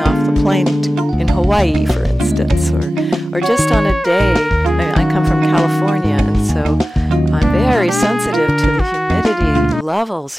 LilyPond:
<<
  \new Staff \with { instrumentName = "Trumpet" } { \time 4/4 \key ees \minor \tempo 4 = 98 f'8 r2. r8 | r4. des''4 bes'4 aes'8 | ges'2. r4 | d'8 f'16 aes'8. bes'8. ges'8. f'8. ees'16 | }
  \new Staff \with { instrumentName = "Clean electric guitar" } { \time 4/4 \key ees \minor ces'8 r16 d'8 r16 f'8 d'8 r16 ees'8 r16 f'8 | des'8 r16 ees'8 r16 ges'8 des'8 r16 ees'8 r16 f'8 | des'8 r16 ees'8 r16 ges'8 des'8 r16 ees'8 r16 f'8 | ces'8 r16 d'8 r16 f'8 d'8 r16 ees'8 r16 f'8 | }
  \new Staff \with { instrumentName = "Tine electric piano" } { \time 4/4 \key ees \minor r4 \tuplet 3/2 { r8. bes''16 ges''8 f''4 ees''8 d''4 ees''8 } | r1 | r2 r8 aes''8 ges''8 ees''8 | r1 | }
  \new Staff \with { instrumentName = "Tine electric piano" } { \time 4/4 \key ees \minor <aes ces' d' aes'>4. r2 <aes ces' d' f'>8 | <ees ges des' f'>4. r2 <ees ges des' f'>8 | <ees ges des' f''>4. r2 <ees ges des' ges'>8 | <ces aes bes d'>4. r2 <ces aes bes d'>8 | }
  \new Staff \with { instrumentName = "Fingered electric bass" } { \clef bass \time 4/4 \key ees \minor d4.~ d16 d,8. d,16 d,16 ces,8 d,8 | ees,8 r4 r16 ees8 r8 bes,,16 r16 ees,8 r16 | ees4.~ ees16 aes,8. ees,16 ees,16 r16 ees,8. | d,8 r4 r16 d8 r8 f,16 r16 d,8 r16 | }
  \new DrumStaff \with { instrumentName = "Drums" } \drummode { \time 4/4 <bd cymr>8 <hhp bd cymr>16 cymr16 <cymr sn>16 sn16 <hhp cymr>8 <bd cymr>16 bd16 <hhp cymr>16 <cymr sn>16 <cymr sn>16 <bd sn>16 <hhp cymr>16 cymr16 | <bd cymr>8 <hhp cymr>16 <cymr sn>16 <cymr sn>8 <hhp cymr>16 cymr16 <bd cymr>16 bd16 <hhp cymr>16 <cymr sn>16 <cymr sn>16 <bd sn>16 <hhp cymr>16 <cymr sn>16 | <bd cymr>8 <hhp bd cymr>16 <cymr sn>16 <cymr sn>8 <hhp cymr>16 sn16 <bd cymr>16 <bd sn>16 <hhp cymr>16 <cymr sn>16 <cymr sn>16 <bd sn>16 <hhp cymr>16 cymr16 | <bd cymr>8 <hhp cymr>16 cymr16 <cymr sn>16 sn16 <hhp cymr>16 cymr16 <bd cymr>16 bd16 <hhp cymr>16 <cymr sn>16 <cymr sn>16 bd16 <hhp cymr>16 <cymr sn>16 | }
>>